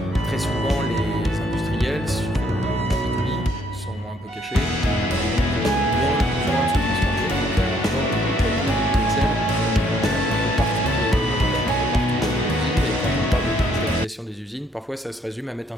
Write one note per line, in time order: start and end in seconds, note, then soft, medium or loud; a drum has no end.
0.00 0.12 F#2 medium
0.00 2.32 E3 soft
0.00 0.16 F#3 medium
0.00 0.16 A3 medium
0.00 0.13 D4 soft
0.00 0.16 D4 medium
0.00 0.13 F#4 medium
0.00 0.16 C#5 medium
0.14 2.32 A1 medium
0.14 1.53 A2 medium
0.14 2.34 C#4 soft
0.14 2.34 A4 medium
0.14 1.21 B5 medium
0.14 kick medium
0.14 floor tom medium
0.42 0.69 E3 medium
0.42 0.71 D#5 medium
0.42 floor tom medium
0.70 1.52 E3 medium
0.70 1.26 C#5 medium
0.70 kick medium
0.70 snare medium
0.98 2.36 C#4 medium
0.98 floor tom medium
0.98 mid tom medium
1.24 1.80 A3 medium
1.24 1.52 B4 medium
1.24 2.36 A5 medium
1.24 kick medium
1.24 floor tom medium
1.53 2.08 E3 medium
1.53 2.08 B4 medium
1.53 floor tom medium
1.67 floor tom medium
1.81 2.36 A3 medium
1.81 kick medium
1.81 mid tom medium
2.08 2.36 E3 medium
2.08 2.36 C#5 medium
2.08 floor tom medium
2.08 mid tom medium
2.34 3.43 B1 medium
2.34 3.46 B2 medium
2.34 3.45 F#3 medium
2.34 3.45 D#4 soft
2.34 3.45 B4 medium
2.34 4.00 B5 medium
2.34 kick medium
2.34 floor tom medium
2.49 mid tom medium
2.63 2.90 F#3 medium
2.63 2.91 D#5 medium
2.63 floor tom medium
2.90 3.46 F#3 medium
2.90 3.46 C#5 medium
2.90 kick medium
2.90 snare medium
3.04 floor tom medium
3.18 3.46 D#4 medium
3.18 floor tom medium
3.18 mid tom medium
3.46 kick medium
3.46 crash medium
4.29 5.34 F#5 medium
4.55 4.74 E1 medium
4.55 5.93 E2 medium
4.55 4.81 E3 medium
4.55 4.70 B3 loud
4.55 4.69 E4 loud
4.55 6.73 G#4 medium
4.55 4.67 G#4 loud
4.55 8.90 F#5 medium
4.55 6.73 E6 medium
4.55 kick loud
4.55 crash loud
4.55 crash medium
4.68 4.82 B3 medium
4.68 4.83 E4 medium
4.68 4.83 G#4 medium
4.81 5.02 E1 medium
4.81 5.09 E3 medium
4.81 4.97 B3 medium
4.81 4.97 E4 medium
4.81 4.95 G#4 medium
4.81 5.11 D#5 medium
4.81 kick medium
4.81 crash medium
4.96 5.10 B3 medium
4.96 5.11 E4 medium
4.96 5.11 G#4 medium
5.09 5.28 E1 medium
5.09 5.37 E3 medium
5.09 5.37 B3 loud
5.09 5.66 E4 medium
5.09 5.39 E4 medium
5.09 5.39 G#4 medium
5.09 5.66 C#5 medium
5.09 crash loud
5.24 5.37 B3 medium
5.24 5.38 E4 medium
5.24 5.38 G#4 medium
5.38 5.56 E1 medium
5.38 5.92 E3 medium
5.38 6.20 B3 medium
5.38 5.79 B3 medium
5.38 5.79 E4 medium
5.38 5.77 G#4 medium
5.38 kick medium
5.38 crash medium
5.51 5.80 B3 medium
5.51 5.80 E4 medium
5.51 5.77 G#4 medium
5.65 5.83 C#2 loud
5.65 6.48 E4 medium
5.65 5.91 B4 medium
5.65 6.22 G#5 loud
5.65 snare loud
5.65 crash medium
5.78 5.93 B3 medium
5.78 5.94 E4 medium
5.78 5.94 G#4 medium
5.92 6.11 E1 medium
5.92 6.20 E3 medium
5.92 6.76 G#3 medium
5.92 6.07 B3 medium
5.92 6.07 E4 medium
5.92 6.04 G#4 medium
5.92 6.48 B4 medium
5.92 crash medium
6.06 6.19 B3 medium
6.06 6.21 E4 medium
6.06 6.21 G#4 medium
6.20 6.39 E1 medium
6.20 6.46 E3 loud
6.20 6.47 B3 loud
6.20 6.75 B3 medium
6.20 6.48 E4 loud
6.20 6.48 G#4 loud
6.20 6.49 F#5 medium
6.20 kick medium
6.20 crash medium
6.47 6.65 E2 medium
6.47 6.74 E3 medium
6.47 6.62 B3 medium
6.47 6.78 E4 medium
6.47 6.62 E4 medium
6.47 6.60 G#4 medium
6.47 6.75 C#5 medium
6.47 6.76 G#5 loud
6.47 crash medium
6.61 6.75 B3 medium
6.61 6.76 E4 medium
6.61 6.73 G#4 medium
6.74 6.93 F#1 loud
6.74 7.01 F#3 loud
6.74 8.12 F#3 medium
6.74 6.91 A3 loud
6.74 8.92 D4 medium
6.74 6.88 D4 loud
6.74 6.87 F#4 loud
6.74 7.29 A5 loud
6.74 8.92 E6 medium
6.74 kick loud
6.74 crash medium
6.88 7.03 A3 medium
6.88 7.03 D4 medium
6.88 7.04 F#4 medium
7.02 7.20 F#1 medium
7.02 7.29 F#3 medium
7.02 7.18 A3 medium
7.02 7.17 D4 medium
7.02 7.15 F#4 medium
7.02 7.30 D5 medium
7.02 kick medium
7.02 crash medium
7.16 7.30 A3 medium
7.16 7.31 D4 medium
7.16 7.31 F#4 medium
7.16 snare soft
7.29 7.48 F#1 loud
7.29 7.56 F#3 loud
7.29 7.58 A3 medium
7.29 7.58 D4 medium
7.29 7.83 E4 medium
7.29 7.59 F#4 loud
7.29 7.85 C#5 medium
7.29 7.86 F#5 loud
7.29 crash medium
7.43 7.57 A3 medium
7.43 7.56 D4 medium
7.43 7.57 F#4 medium
7.57 7.75 F#2 medium
7.57 8.11 F#3 medium
7.57 7.99 A3 medium
7.57 8.39 D4 medium
7.57 7.98 D4 medium
7.57 7.97 F#4 medium
7.57 kick medium
7.57 crash medium
7.70 7.99 A3 medium
7.70 7.98 D4 medium
7.70 7.97 F#4 medium
7.84 8.03 F#1 loud
7.84 8.66 E4 medium
7.84 8.11 B4 medium
7.84 8.69 E5 loud
7.84 snare loud
7.84 crash medium
7.98 8.12 A3 medium
7.98 8.13 D4 medium
7.98 8.13 F#4 medium
8.11 8.30 A1 medium
8.11 8.38 F#3 medium
8.11 8.94 A3 medium
8.11 8.27 A3 medium
8.11 8.26 D4 medium
8.11 8.24 F#4 medium
8.11 8.67 B4 medium
8.11 crash medium
8.26 8.39 A3 medium
8.26 8.40 D4 medium
8.26 8.40 F#4 medium
8.39 8.57 F#1 loud
8.39 8.66 F#3 medium
8.39 8.67 A3 loud
8.39 8.94 D4 medium
8.39 8.67 D4 loud
8.39 8.68 F#4 loud
8.39 kick medium
8.39 crash medium
8.66 8.85 G#1 medium
8.66 8.93 F#3 medium
8.66 8.81 A3 medium
8.66 8.80 D4 medium
8.66 8.94 E4 medium
8.66 8.79 F#4 medium
8.66 8.94 C#5 medium
8.66 9.76 G#5 loud
8.66 crash medium
8.80 8.93 A3 medium
8.80 8.93 D4 medium
8.80 8.92 F#4 medium
8.93 9.12 A1 medium
8.93 9.35 A2 loud
8.93 10.31 A2 medium
8.93 9.20 E3 loud
8.93 9.09 A3 loud
8.93 9.08 C#4 loud
8.93 9.06 E4 loud
8.93 11.11 A4 medium
8.93 11.11 C#5 medium
8.93 11.11 E6 medium
8.93 kick loud
8.93 crash medium
9.07 9.20 A3 medium
9.07 9.21 C#4 medium
9.07 9.22 E4 medium
9.21 9.40 A1 medium
9.21 9.48 E3 medium
9.21 9.36 A3 medium
9.21 9.34 C#4 medium
9.21 9.33 E4 medium
9.21 9.49 D#5 medium
9.21 kick medium
9.21 crash medium
9.34 9.48 A3 medium
9.34 9.49 C#4 medium
9.34 9.50 E4 medium
9.49 9.67 A1 medium
9.49 10.03 A2 medium
9.49 9.74 E3 loud
9.49 9.76 A3 medium
9.49 9.76 C#4 medium
9.49 9.77 E4 loud
9.49 10.03 A4 medium
9.49 10.04 C#5 medium
9.49 crash loud
9.62 9.75 A3 medium
9.62 9.75 C#4 medium
9.62 9.76 E4 medium
9.75 9.94 A1 loud
9.75 10.28 E3 medium
9.75 10.18 A3 medium
9.75 10.57 C#4 medium
9.75 10.17 C#4 medium
9.75 10.15 E4 medium
9.75 kick loud
9.75 crash medium
9.89 10.17 A3 medium
9.89 10.16 C#4 medium
9.89 10.14 E4 medium
10.03 10.21 F#1 loud
10.03 10.84 A4 medium
10.03 10.30 B4 loud
10.03 10.59 A5 loud
10.03 snare loud
10.03 crash loud
10.17 10.30 A3 medium
10.17 10.30 C#4 medium
10.17 10.31 E4 medium
10.30 10.48 A1 medium
10.30 10.57 E3 medium
10.30 10.45 A3 medium
10.30 11.13 A3 medium
10.30 10.44 C#4 loud
10.30 10.43 E4 loud
10.30 10.86 B4 medium
10.30 crash medium
10.44 10.58 A3 medium
10.44 10.58 C#4 medium
10.44 10.58 E4 medium
10.57 10.76 A1 medium
10.57 11.11 A2 loud
10.57 10.83 E3 loud
10.57 10.84 A3 loud
10.57 11.13 C#4 medium
10.57 10.85 C#4 loud
10.57 10.85 E4 loud
10.57 10.86 G#5 loud
10.57 kick medium
10.57 crash medium
10.84 11.03 C#2 medium
10.84 11.11 E3 medium
10.84 10.99 A3 medium
10.84 10.98 C#4 medium
10.84 10.97 E4 medium
10.84 11.13 A4 medium
10.84 11.13 C#5 medium
10.84 11.13 A5 loud
10.84 crash medium
10.98 11.12 A3 medium
10.98 11.11 C#4 medium
10.98 11.11 E4 medium
11.12 11.31 B1 loud
11.12 11.53 B2 loud
11.12 12.50 B2 medium
11.12 11.38 D#3 loud
11.12 11.28 F#3 loud
11.12 11.27 B3 loud
11.12 11.25 D#4 loud
11.12 13.30 B4 medium
11.12 14.04 F#5 medium
11.12 11.70 B5 loud
11.12 13.30 D#6 medium
11.12 kick loud
11.12 crash medium
11.26 11.39 F#3 medium
11.26 11.40 B3 medium
11.26 11.40 D#4 medium
11.39 11.58 B1 medium
11.39 11.66 D#3 medium
11.39 11.55 F#3 medium
11.39 11.54 B3 medium
11.39 11.51 D#4 medium
11.39 11.68 D#5 medium
11.39 kick medium
11.39 crash medium
11.52 11.68 F#3 medium
11.52 11.68 B3 medium
11.52 11.68 D#4 medium
11.52 snare soft
11.66 11.85 B1 loud
11.66 12.22 B2 medium
11.66 11.92 D#3 medium
11.66 11.94 F#3 medium
11.66 11.95 B3 loud
11.66 11.95 D#4 loud
11.66 12.21 F#4 medium
11.66 12.23 C#5 medium
11.66 12.22 G#5 loud
11.66 crash medium
11.81 11.96 F#3 medium
11.81 11.96 B3 medium
11.81 11.96 D#4 medium
11.94 12.13 B2 medium
11.94 12.47 D#3 medium
11.94 12.37 F#3 medium
11.94 12.35 B3 medium
11.94 12.77 D#4 medium
11.94 12.34 D#4 medium
11.94 kick medium
11.94 crash medium
12.09 12.37 F#3 medium
12.09 12.35 B3 medium
12.09 12.34 D#4 medium
12.22 12.40 B1 loud
12.22 13.04 F#4 medium
12.22 12.48 B4 medium
12.22 13.08 F#5 medium
12.22 snare loud
12.22 crash medium
12.35 12.49 F#3 medium
12.35 12.49 B3 medium
12.35 12.50 D#4 medium
12.48 12.67 D#2 medium
12.48 12.75 D#3 medium
12.48 12.64 F#3 medium
12.48 12.62 B3 medium
12.48 13.32 B3 medium
12.48 12.61 D#4 medium
12.48 13.04 B4 medium
12.48 crash medium
12.62 12.77 F#3 medium
12.62 12.76 B3 medium
12.62 12.77 D#4 medium
12.76 12.95 B1 medium
12.76 13.29 B2 loud
12.76 13.02 D#3 loud
12.76 13.04 F#3 loud
12.76 13.04 B3 loud
12.76 13.32 D#4 medium
12.76 13.05 D#4 loud
12.76 kick medium
12.76 crash medium
13.03 13.22 F#1 loud
13.03 13.29 D#3 medium
13.03 13.19 F#3 medium
13.03 13.17 B3 medium
13.03 13.16 D#4 medium
13.03 13.32 F#4 medium
13.03 13.32 C#5 medium
13.03 14.04 E5 medium
13.03 crash medium
13.17 13.30 F#3 medium
13.17 13.30 B3 medium
13.17 13.29 D#4 medium
13.30 13.50 E1 medium
13.30 13.57 E3 medium
13.30 13.46 G#3 loud
13.30 13.45 B3 loud
13.30 13.44 E4 loud
13.30 14.04 G#4 medium
13.30 14.04 E6 medium
13.30 kick loud
13.30 crash medium
13.44 13.58 G#3 medium
13.44 13.58 B3 medium
13.44 13.60 E4 medium
13.58 13.77 E1 medium
13.58 13.84 E3 medium
13.58 13.73 G#3 medium
13.58 13.72 B3 medium
13.58 13.71 E4 medium
13.58 13.87 D#5 medium
13.58 kick medium
13.58 crash medium
13.71 13.84 G#3 medium
13.71 13.85 B3 medium
13.71 13.87 E4 medium
13.71 snare soft
13.85 14.04 E1 medium
13.85 14.04 E3 medium
13.85 14.04 G#3 medium
13.85 14.04 B3 medium
13.85 14.04 E4 loud
13.85 14.04 C#5 medium
13.85 crash medium
14.00 14.04 B3 medium
14.00 14.04 E4 medium